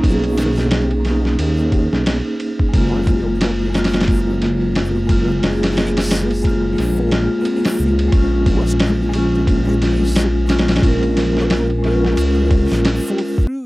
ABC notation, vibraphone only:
X:1
M:4/4
L:1/8
Q:"Swing 16ths" 1/4=89
K:Bbphr
V:1 name="Vibraphone"
[^A,^C_A]3 [^A,C^D]4- [A,CD] | [A,B,F]3 [A,B,F]4 [A,B,F] | [A,B,A]3 [A,B,F]2 [A,B,F] z2 | [A,DF]3 [A,DF]4 [A,DF] |
[A,DB]3 [A,DF]4- [A,DF] |]